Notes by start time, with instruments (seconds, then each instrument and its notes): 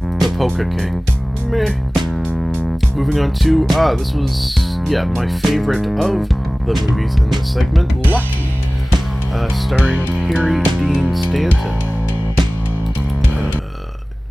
Already playing: fingered electric bass F2
0.20 snare, closed hi-hat
0.49 closed hi-hat
0.79 closed hi-hat
1.07 fingered electric bass C2, kick, closed hi-hat
1.37 closed hi-hat
1.66 closed hi-hat
1.95 fingered electric bass E2, snare, closed hi-hat
2.25 closed hi-hat
2.54 closed hi-hat
2.83 fingered electric bass C2, kick, closed hi-hat
3.12 fingered electric bass C2, closed hi-hat
3.40 fingered electric bass C2, kick, closed hi-hat
3.69 snare, closed hi-hat
3.98 closed hi-hat
4.27 closed hi-hat
4.56 fingered electric bass F2, kick, closed hi-hat
4.86 closed hi-hat
5.15 closed hi-hat
5.44 fingered electric bass G#2, snare, closed hi-hat
5.74 closed hi-hat
6.01 closed hi-hat
6.31 fingered electric bass C2, kick
6.45 high tom
6.60 fingered electric bass C2
6.75 snare
6.88 fingered electric bass C2, mid tom
7.17 kick
7.31 snare
7.61 floor tom
7.76 kick
7.90 floor tom
8.04 fingered electric bass C2, kick, crash
8.33 ride
8.63 ride
8.92 fingered electric bass C2, kick, snare, ride
9.22 ride
9.48 fingered electric bass C2, ride
9.78 fingered electric bass F2, kick, ride
10.07 fingered electric bass F2, ride
10.35 fingered electric bass F2, ride
10.65 snare, ride
10.94 ride
11.23 ride
11.51 fingered electric bass A1, kick, ride
11.81 ride
12.08 ride
12.37 fingered electric bass A1, kick, snare, ride
12.65 ride
12.95 fingered electric bass C#2, ride
13.24 fingered electric bass D2, kick, ride
13.52 fingered electric bass D2, ride